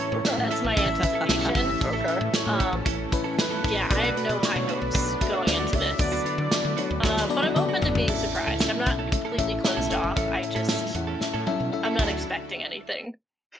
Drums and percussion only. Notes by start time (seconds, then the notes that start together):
0.25 snare, closed hi-hat, tambourine
0.51 closed hi-hat
0.77 kick, closed hi-hat
1.03 kick, closed hi-hat
1.29 snare, closed hi-hat, tambourine
1.55 kick, open hi-hat
1.81 kick, closed hi-hat
2.08 closed hi-hat
2.34 snare, closed hi-hat, tambourine
2.60 kick, closed hi-hat
2.86 kick, closed hi-hat
3.12 kick, closed hi-hat
3.39 snare, closed hi-hat, tambourine
3.64 kick, open hi-hat
3.91 kick, closed hi-hat
4.04 closed hi-hat
4.17 closed hi-hat
4.30 closed hi-hat
4.43 snare, closed hi-hat, tambourine
4.69 closed hi-hat
4.95 kick, closed hi-hat
5.21 kick, closed hi-hat
5.47 snare, closed hi-hat, tambourine
5.73 kick, open hi-hat
5.99 kick, closed hi-hat
6.12 closed hi-hat
6.26 closed hi-hat
6.51 snare, closed hi-hat, tambourine
6.78 closed hi-hat
7.04 kick, snare
7.17 snare
7.43 high tom
7.56 mid tom
7.82 floor tom
7.95 floor tom
8.08 kick, crash
8.22 closed hi-hat
8.35 closed hi-hat
8.60 snare, closed hi-hat, tambourine
8.86 kick, closed hi-hat
9.12 kick, closed hi-hat
9.39 kick, closed hi-hat
9.64 snare, closed hi-hat, tambourine
9.91 closed hi-hat
10.17 kick, closed hi-hat
10.43 closed hi-hat
10.56 closed hi-hat
10.69 snare, closed hi-hat, tambourine
10.95 closed hi-hat
11.21 snare
11.47 high tom
11.99 kick, crash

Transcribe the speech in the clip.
Okay. That's my anticipation. okay. Um, yeah, I have no high hopes going into this. Uh, but I'm open to being surprised. I'm not completely closed off. I just, I'm not expecting anything